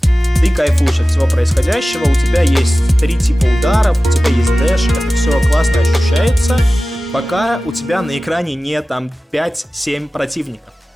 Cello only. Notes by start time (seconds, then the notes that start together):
0.03 F4
0.67 C#4
0.88 D#4
1.51 F4
3.41 F4
4.05 C#4
4.16 D#4
4.26 F4
4.47 F#4
4.89 G#4
5.10 A#4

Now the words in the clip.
ты кайфуешь от всего происходящего, у тебя есть три типа ударов, у тебя есть дэш, это все классно ощущается, пока у тебя на экране не там 5-7 противников.